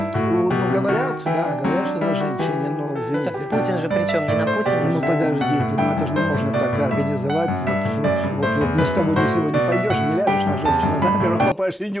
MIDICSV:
0, 0, Header, 1, 2, 480
1, 0, Start_track
1, 0, Tempo, 750939
1, 2257, Time_signature, 12, 3, 24, 8
1, 7362, End_track
2, 0, Start_track
2, 0, Title_t, "Grand piano"
2, 0, Program_c, 0, 0
2, 0, Note_on_c, 0, 64, 75
2, 0, Note_on_c, 0, 78, 72
2, 86, Note_off_c, 0, 64, 0
2, 91, Note_on_c, 0, 66, 70
2, 96, Note_on_c, 0, 45, 84
2, 240, Note_off_c, 0, 66, 0
2, 243, Note_off_c, 0, 45, 0
2, 322, Note_on_c, 0, 67, 72
2, 324, Note_on_c, 0, 47, 90
2, 443, Note_off_c, 0, 47, 0
2, 447, Note_on_c, 0, 48, 78
2, 474, Note_off_c, 0, 67, 0
2, 564, Note_on_c, 0, 66, 70
2, 565, Note_off_c, 0, 48, 0
2, 566, Note_on_c, 0, 51, 80
2, 715, Note_off_c, 0, 66, 0
2, 717, Note_off_c, 0, 51, 0
2, 790, Note_off_c, 0, 78, 0
2, 804, Note_on_c, 0, 64, 70
2, 805, Note_on_c, 0, 79, 68
2, 809, Note_on_c, 0, 52, 85
2, 924, Note_off_c, 0, 64, 0
2, 927, Note_on_c, 0, 62, 61
2, 959, Note_off_c, 0, 52, 0
2, 1046, Note_off_c, 0, 62, 0
2, 1049, Note_on_c, 0, 60, 70
2, 1052, Note_on_c, 0, 54, 85
2, 1167, Note_off_c, 0, 60, 0
2, 1170, Note_on_c, 0, 62, 66
2, 1201, Note_off_c, 0, 54, 0
2, 1286, Note_on_c, 0, 55, 86
2, 1288, Note_off_c, 0, 62, 0
2, 1288, Note_on_c, 0, 64, 69
2, 1408, Note_off_c, 0, 64, 0
2, 1409, Note_on_c, 0, 66, 63
2, 1438, Note_off_c, 0, 55, 0
2, 1528, Note_off_c, 0, 66, 0
2, 1529, Note_on_c, 0, 52, 80
2, 1533, Note_on_c, 0, 67, 59
2, 1885, Note_off_c, 0, 67, 0
2, 1889, Note_on_c, 0, 69, 61
2, 2008, Note_on_c, 0, 71, 68
2, 2009, Note_off_c, 0, 69, 0
2, 2129, Note_off_c, 0, 71, 0
2, 2137, Note_on_c, 0, 67, 62
2, 2229, Note_off_c, 0, 79, 0
2, 2233, Note_off_c, 0, 52, 0
2, 2251, Note_on_c, 0, 62, 75
2, 2252, Note_on_c, 0, 79, 67
2, 2253, Note_off_c, 0, 67, 0
2, 2254, Note_on_c, 0, 47, 71
2, 2402, Note_off_c, 0, 79, 0
2, 2404, Note_off_c, 0, 47, 0
2, 2496, Note_on_c, 0, 43, 68
2, 2497, Note_on_c, 0, 74, 84
2, 2612, Note_on_c, 0, 76, 85
2, 2614, Note_off_c, 0, 74, 0
2, 2646, Note_off_c, 0, 43, 0
2, 2732, Note_off_c, 0, 76, 0
2, 2735, Note_on_c, 0, 74, 91
2, 2737, Note_on_c, 0, 45, 74
2, 2854, Note_off_c, 0, 74, 0
2, 2857, Note_on_c, 0, 72, 92
2, 2887, Note_off_c, 0, 45, 0
2, 2955, Note_off_c, 0, 62, 0
2, 2975, Note_off_c, 0, 72, 0
2, 2976, Note_on_c, 0, 67, 73
2, 2976, Note_on_c, 0, 74, 89
2, 2979, Note_on_c, 0, 47, 73
2, 3094, Note_on_c, 0, 48, 67
2, 3096, Note_off_c, 0, 47, 0
2, 3126, Note_off_c, 0, 74, 0
2, 3213, Note_on_c, 0, 50, 79
2, 3214, Note_off_c, 0, 48, 0
2, 3214, Note_on_c, 0, 76, 87
2, 3333, Note_off_c, 0, 50, 0
2, 3335, Note_on_c, 0, 48, 66
2, 3365, Note_off_c, 0, 76, 0
2, 3454, Note_off_c, 0, 48, 0
2, 3458, Note_on_c, 0, 47, 72
2, 3458, Note_on_c, 0, 78, 87
2, 3576, Note_off_c, 0, 47, 0
2, 3576, Note_on_c, 0, 45, 72
2, 3608, Note_off_c, 0, 78, 0
2, 3678, Note_off_c, 0, 67, 0
2, 3695, Note_off_c, 0, 45, 0
2, 3695, Note_on_c, 0, 43, 69
2, 3695, Note_on_c, 0, 79, 86
2, 3698, Note_on_c, 0, 64, 74
2, 3813, Note_on_c, 0, 42, 68
2, 3814, Note_off_c, 0, 43, 0
2, 3846, Note_off_c, 0, 79, 0
2, 3933, Note_off_c, 0, 42, 0
2, 3938, Note_on_c, 0, 72, 88
2, 3940, Note_on_c, 0, 43, 73
2, 4054, Note_on_c, 0, 45, 76
2, 4057, Note_off_c, 0, 43, 0
2, 4088, Note_off_c, 0, 72, 0
2, 4174, Note_off_c, 0, 45, 0
2, 4177, Note_on_c, 0, 74, 88
2, 4180, Note_on_c, 0, 47, 72
2, 4298, Note_off_c, 0, 47, 0
2, 4299, Note_on_c, 0, 45, 70
2, 4328, Note_off_c, 0, 74, 0
2, 4417, Note_off_c, 0, 45, 0
2, 4417, Note_on_c, 0, 76, 81
2, 4419, Note_on_c, 0, 43, 70
2, 4567, Note_off_c, 0, 76, 0
2, 4663, Note_on_c, 0, 78, 87
2, 4769, Note_off_c, 0, 43, 0
2, 4782, Note_on_c, 0, 42, 69
2, 4811, Note_off_c, 0, 78, 0
2, 4898, Note_off_c, 0, 42, 0
2, 4901, Note_on_c, 0, 76, 89
2, 4902, Note_on_c, 0, 43, 77
2, 5017, Note_off_c, 0, 43, 0
2, 5018, Note_on_c, 0, 45, 68
2, 5049, Note_off_c, 0, 76, 0
2, 5135, Note_off_c, 0, 45, 0
2, 5138, Note_on_c, 0, 74, 88
2, 5140, Note_on_c, 0, 42, 76
2, 5256, Note_off_c, 0, 42, 0
2, 5263, Note_on_c, 0, 43, 67
2, 5287, Note_off_c, 0, 74, 0
2, 5377, Note_off_c, 0, 43, 0
2, 5384, Note_on_c, 0, 45, 77
2, 5386, Note_on_c, 0, 72, 91
2, 5497, Note_off_c, 0, 45, 0
2, 5503, Note_on_c, 0, 40, 80
2, 5532, Note_off_c, 0, 72, 0
2, 5613, Note_on_c, 0, 42, 73
2, 5615, Note_on_c, 0, 71, 95
2, 5616, Note_off_c, 0, 40, 0
2, 5731, Note_off_c, 0, 42, 0
2, 5735, Note_on_c, 0, 43, 78
2, 5764, Note_off_c, 0, 71, 0
2, 5829, Note_off_c, 0, 64, 0
2, 5851, Note_off_c, 0, 43, 0
2, 5856, Note_on_c, 0, 45, 78
2, 5856, Note_on_c, 0, 72, 87
2, 5857, Note_on_c, 0, 66, 82
2, 6004, Note_off_c, 0, 45, 0
2, 6004, Note_off_c, 0, 72, 0
2, 6096, Note_on_c, 0, 74, 90
2, 6097, Note_on_c, 0, 47, 83
2, 6211, Note_off_c, 0, 74, 0
2, 6213, Note_on_c, 0, 76, 86
2, 6245, Note_off_c, 0, 47, 0
2, 6327, Note_on_c, 0, 45, 78
2, 6329, Note_on_c, 0, 78, 99
2, 6330, Note_off_c, 0, 76, 0
2, 6477, Note_off_c, 0, 45, 0
2, 6479, Note_off_c, 0, 78, 0
2, 6553, Note_off_c, 0, 66, 0
2, 6565, Note_on_c, 0, 67, 80
2, 6565, Note_on_c, 0, 79, 100
2, 6567, Note_on_c, 0, 43, 80
2, 6686, Note_off_c, 0, 43, 0
2, 6690, Note_on_c, 0, 42, 66
2, 6716, Note_off_c, 0, 79, 0
2, 6807, Note_off_c, 0, 42, 0
2, 6807, Note_on_c, 0, 40, 76
2, 6810, Note_on_c, 0, 81, 98
2, 6923, Note_on_c, 0, 42, 78
2, 6925, Note_off_c, 0, 40, 0
2, 6958, Note_off_c, 0, 81, 0
2, 7042, Note_off_c, 0, 42, 0
2, 7044, Note_on_c, 0, 83, 100
2, 7045, Note_on_c, 0, 43, 80
2, 7160, Note_on_c, 0, 45, 83
2, 7163, Note_off_c, 0, 43, 0
2, 7193, Note_off_c, 0, 83, 0
2, 7263, Note_off_c, 0, 67, 0
2, 7280, Note_off_c, 0, 45, 0
2, 7284, Note_on_c, 0, 62, 82
2, 7286, Note_on_c, 0, 47, 83
2, 7286, Note_on_c, 0, 79, 102
2, 7362, Note_off_c, 0, 47, 0
2, 7362, Note_off_c, 0, 62, 0
2, 7362, Note_off_c, 0, 79, 0
2, 7362, End_track
0, 0, End_of_file